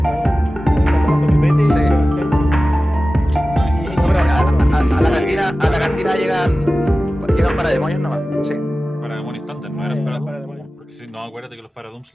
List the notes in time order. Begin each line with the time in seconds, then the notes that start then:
Already playing: D3 F3 A3 D4 F4 A4
0.04 F5 A5, closed hi-hat
0.25 D2 G5, kick, cross-stick, closed hi-hat
0.46 closed hi-hat
0.56 cross-stick
0.65 D2 D3 D4 F4 A4 G5 A5, kick, closed hi-hat
0.73 D2, kick, closed hi-hat
0.80 closed hi-hat
0.87 A#5, clap, closed hi-hat
0.94 closed hi-hat
1.01 closed hi-hat
1.06 D3 D4 F4 A4 C6, closed hi-hat
1.28 D3, kick, closed hi-hat
1.49 D6, closed hi-hat
1.68 D2 D3 D4 F4 A4 E5 F5 E6, kick, closed hi-hat
1.90 G5, cross-stick, open hi-hat
2.11 D6, closed hi-hat
2.22 cross-stick
2.31 D2 D3 D4 F4 A4 A5 C6, kick, closed hi-hat
2.53 A#5, clap, closed hi-hat
2.73 A5, closed hi-hat
2.84 closed hi-hat
2.94 A#5, closed hi-hat
3.15 D2, kick, closed hi-hat
3.35 F5 A5, closed hi-hat
3.56 D2 G5, kick, open hi-hat
3.77 closed hi-hat
3.87 cross-stick
3.96 D2 D3 D4 F4 C5 A5 D6, kick, closed hi-hat
4.08 D2, kick
4.18 A#5, clap, closed hi-hat
4.37 D2 D3 D4 F4 A4 C6, closed hi-hat
4.46 closed hi-hat
4.53 closed hi-hat
4.59 C2, kick, snare, closed hi-hat
4.70 snare
4.80 D6, snare, closed hi-hat
4.91 F2, snare
5.00 D3 G3 A#3 D4 F4 A#4, kick, closed hi-hat
5.22 G4, closed hi-hat
5.42 closed hi-hat
5.63 A4, kick, closed hi-hat
5.84 A#4, clap, closed hi-hat
6.03 G3 D4 F4 A4 A#4, closed hi-hat
6.15 closed hi-hat
6.25 A#4, closed hi-hat
6.46 kick, closed hi-hat
6.65 G3 D4 F4 A#4, closed hi-hat
6.87 G4, kick, closed hi-hat
7.08 closed hi-hat
7.27 G3 D4 F4 A4 A#4, kick, closed hi-hat
7.36 kick, closed hi-hat
7.42 closed hi-hat
7.49 A#4, clap, closed hi-hat
7.56 closed hi-hat
7.63 closed hi-hat
7.69 G3 D4 F4 A#4 C5, closed hi-hat
7.91 closed hi-hat
8.11 D5, closed hi-hat
8.26 D3 D4
8.32 D3 F3 A3 F4 D5
8.38 A4